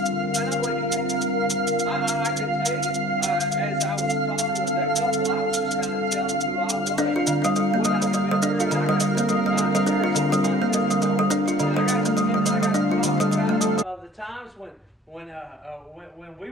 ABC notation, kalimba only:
X:1
M:4/4
L:1/16
Q:"Swing 16ths" 1/4=104
K:Gm
V:1 name="Kalimba" clef=bass
z16 | z16 | z16 | D F D, G, G, B, G, G, G, G, D F D, G, G, B, |
G, G, G, G, D F D, G, G, B, G, G, G, G, D F | D, G, G, A, G, G, G, G, D F D, G, G, A, G, G, |]